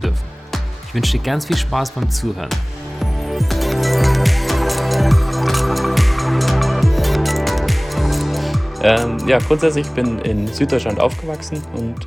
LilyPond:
\new DrumStaff \with { instrumentName = "Drums" } \drummode { \time 4/4 \tempo 4 = 121 bd4 <hc bd>4 bd4 <hc bd>4 | bd4 <hc bd>4 bd4 <hc bd>4 | bd4 <hc bd>4 bd4 <hc bd>4 | bd4 <hc bd>4 bd4 <hc bd>4 |
<cymc bd>4 r4 r4 r4 | r4 r4 r4 r4 | }